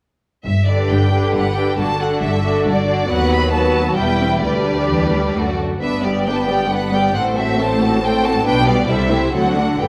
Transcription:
0.45 double bass section G1, cello section G2, violin section E5
0.67 viola section D3 D4, violin section G4 B4 D5
0.89 double bass section G1, cello section G2, violin section G5
1.12 viola section D3 D4, violin section G4 B4
1.34 double bass section G1, cello section G2, violin section F#5
1.56 viola section D3 D4, violin section G4 B4 G5
1.77 double bass section G1, cello section G2, viola section D3 D4, violin section F#4 A4 A5
1.99 viola section D3 D4, violin section F#4 A4 F#5
2.21 double bass section G1, cello section G2, violin section E5
2.43 viola section D3 D4, violin section F#4 A4
2.65 double bass section G1, cello section G2, violin section D5
2.87 viola section D3 D4, violin section F#4 A4
3.08 double bass section D#2, cello section D#2, viola section F#3 B3, violin section F#4 B4 F#5
3.32 violin section B5
3.52 viola section F#3 B3, violin section F#4 B4 A5
3.97 double bass section E1, cello section E2, viola section G3 B3, violin section E4 B4 G5
4.20 viola section C4
4.43 double bass section D2, cello section D2, viola section G3 D4, violin section G4 B4 D5
4.89 cello section E2
5.12 cello section D2
5.35 double bass section D2, cello section F#2, viola section A3 D4, violin section F#4 A4
5.82 double bass section G1, cello section G2, viola section B3 D4, violin section B4 E5
6.03 viola section G3 B3, violin section G4 D5
6.26 viola section B3 D4, violin section B4 G5
6.34 violin section A5
6.42 violin section G5
6.48 viola section G3 B3, violin section G4 D5
6.69 viola section B3 D4, violin section B4 F#5
6.92 viola section G3 B3, violin section G4 D5 G5
7.15 double bass section A1, cello section A2, viola section A3 C4, violin section A4 C5 F#5
7.37 viola section A3 C4, violin section F#4 A4 E5
7.58 viola section A3 C4, violin section A4 C5 A5
7.80 viola section A3 C4, violin section F#4 A4
8.02 viola section A3 C4, violin section A4 C5 G5
8.23 viola section A3 C4, violin section F#4 A4 A5
8.45 double bass section B1, cello section B2, viola section B3 D4, violin section B4 G5
8.67 viola section G3 B3, violin section G4 D5
8.88 double bass section C2, cello section C3, viola section G3 C4, violin section E4 A4 E5
9.09 viola section A3 E4, violin section G4 C5
9.33 double bass section D2, cello section D3, viola section F#3 C4, violin section F#4 A4 F#5
9.56 viola section A3 D4, violin section D4 F#4
9.81 double bass section G1, cello section G2, viola section D3 B3, violin section G4 B4 G5

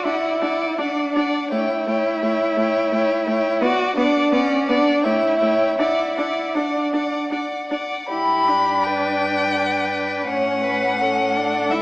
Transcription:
0.05 viola D4, cello E4, violin D5 F#5
0.41 viola D4, violin D5 F#5
0.78 viola D4, cello D4, violin D5 F#5
1.15 viola D4, violin D5 F#5
1.50 viola A3, cello E4, violin C#5 G5
1.87 viola A3, violin C#5 G5
2.21 viola A3, violin C#5 G5
2.57 viola A3, violin C#5 G5
2.92 viola A3, violin C#5 G5
3.26 viola A3, violin C#5 G5
3.61 viola B3, cello F#4, violin D5 F#5
3.96 viola B3, cello D4, violin D5 F#5
4.32 viola B3, cello C#4, violin D5 F#5
4.67 viola B3, cello D4, violin D5 F#5
5.02 viola A3, cello E4, violin C#5 G5
5.39 viola A3, violin C#5 G5
5.78 viola D4, cello E4, violin D5 F#5
6.15 viola D4, violin D5 F#5
6.53 cello D4, viola D4, violin D5 F#5
6.91 viola D4, violin D5 F#5
7.31 viola D4, violin D5 F#5
7.70 viola D4, violin D5 F#5
8.09 cello G2, viola E4, violin G4 B5
8.48 viola D4
8.84 violin B4 G5
9.58 violin B4
10.28 cello A2, viola C#4, violin C#5 F#5
10.64 violin B4
10.99 viola C#4, violin A4
11.36 viola D4
11.71 cello C#2, viola E4, violin E5

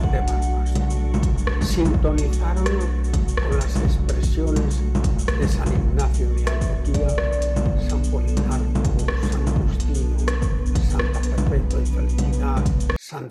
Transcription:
Already playing: sub bass B1, ambient pad A3 F#4, synth texture D4 C#6
0.04 vibraphone F#5, kick
0.28 open hi-hat
0.42 shaker
0.66 shaker
0.75 open hi-hat, low bongo
0.90 shaker
1.14 low bongo, shaker
1.23 kick, open hi-hat
1.38 shaker
1.47 cross-stick
1.61 kick, low bongo, shaker
1.71 open hi-hat
1.85 low bongo, shaker
1.94 kick
2.18 open hi-hat
2.33 open hi-hat, shaker
2.57 shaker
2.66 cross-stick, open hi-hat
2.81 shaker
3.04 shaker
3.13 kick, open hi-hat, low bongo
3.28 shaker
3.37 cross-stick
3.52 kick, shaker
3.61 open hi-hat
3.76 low bongo, shaker
3.85 kick
4.09 open hi-hat
4.23 kick, shaker
4.47 shaker
4.56 open hi-hat, low bongo
4.71 shaker
4.95 low bongo, shaker
5.04 kick, open hi-hat
5.19 shaker
5.28 cross-stick, open hi-hat
5.42 kick, low bongo, shaker
5.52 open hi-hat
5.66 low bongo, shaker
5.75 sub bass B1, ambient pad D3 B3 A4, kick
5.99 open hi-hat
6.14 shaker
6.37 shaker
6.47 vibraphone E5, cross-stick, open hi-hat
6.61 kick, shaker
6.85 shaker
6.94 vibraphone D5, kick, open hi-hat, low bongo
7.09 shaker
7.18 cross-stick
7.33 shaker
7.42 open hi-hat
7.56 low bongo, shaker
7.66 kick
7.90 open hi-hat
8.04 shaker
8.28 shaker
8.37 open hi-hat, low bongo
8.51 shaker
8.75 low bongo, shaker
8.85 kick, open hi-hat
8.99 open hi-hat, shaker
9.08 cross-stick
9.23 low bongo, shaker
9.32 open hi-hat
9.47 low bongo, shaker
9.56 ambient pad B4, kick
9.80 open hi-hat
9.95 shaker
10.18 shaker
10.28 cross-stick, open hi-hat
10.42 kick, shaker
10.66 shaker
10.75 kick, open hi-hat, low bongo
10.90 shaker
10.99 cross-stick
11.14 shaker
11.23 open hi-hat
11.38 low bongo, shaker
11.47 kick
11.71 open hi-hat
11.85 shaker
12.09 shaker
12.18 open hi-hat, low bongo
12.33 shaker
12.57 low bongo, shaker
12.66 kick, open hi-hat
12.80 open hi-hat, shaker
12.90 cross-stick

